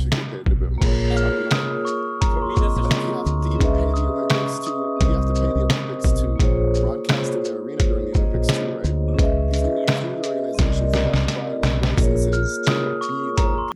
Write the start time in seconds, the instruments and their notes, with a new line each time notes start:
0.12 snare, closed hi-hat
0.46 fingered electric bass B1, kick
0.78 fingered electric bass A#1, vibraphone A#3 F4, kick, crash
0.82 vibraphone G#4 A#4, closed hi-hat
0.86 vibraphone C#5
1.17 glockenspiel F6, shaker
1.51 glockenspiel D#6, snare, closed hi-hat
1.85 glockenspiel C#6, shaker
2.21 glockenspiel A#5, kick, closed hi-hat
2.42 glockenspiel C6
2.54 vibraphone A#3 C4 F4 G#4, glockenspiel C#6, kick, shaker
2.59 vibraphone D#5
2.76 fingered electric bass A#1
2.91 snare, closed hi-hat
3.26 fingered electric bass D2, shaker
3.56 vibraphone C#4 G#4
3.60 fingered electric bass C#2, vibraphone B4 D#5, kick, closed hi-hat
3.64 vibraphone E5
3.94 glockenspiel D#6, shaker
4.30 glockenspiel C#6, snare, closed hi-hat
4.66 glockenspiel D#6, shaker
4.97 vibraphone C4 G4
5.01 fingered electric bass C2, vibraphone A#4 C5, kick, closed hi-hat
5.05 vibraphone D#5
5.35 shaker
5.55 fingered electric bass C2
5.70 snare, closed hi-hat
6.04 fingered electric bass B1, kick, shaker
6.36 vibraphone A#3 F4, kick
6.40 fingered electric bass A#1, vibraphone G#4 C5, closed hi-hat
6.44 vibraphone C#5
6.75 shaker
7.09 snare, closed hi-hat
7.45 shaker
7.80 kick, closed hi-hat
8.13 vibraphone A#3 F4 G#4 C5, kick, shaker
8.17 vibraphone D#5
8.34 fingered electric bass A#1
8.49 snare, closed hi-hat
8.84 fingered electric bass D2, shaker
9.14 vibraphone C#4 G#4
9.19 fingered electric bass C#2, vibraphone B4 D#5, kick, closed hi-hat
9.23 vibraphone E5
9.54 closed hi-hat, shaker
9.88 snare, closed hi-hat
10.24 closed hi-hat, shaker
10.54 vibraphone C4 G4
10.59 fingered electric bass C2, vibraphone A#4 D5, kick, snare, closed hi-hat
10.63 vibraphone D#5
10.93 snare, shaker
11.14 fingered electric bass C2, snare
11.28 snare, closed hi-hat
11.63 fingered electric bass B1, snare, shaker
11.83 snare
11.94 fingered electric bass A#1, vibraphone A#3 F4, kick, closed hi-hat
11.98 vibraphone G#4 A#4
12.03 vibraphone C#5
12.33 glockenspiel F6, shaker
12.67 glockenspiel D#6, snare, closed hi-hat
13.01 glockenspiel C#6, shaker
13.37 glockenspiel A#5, kick, closed hi-hat
13.58 glockenspiel C6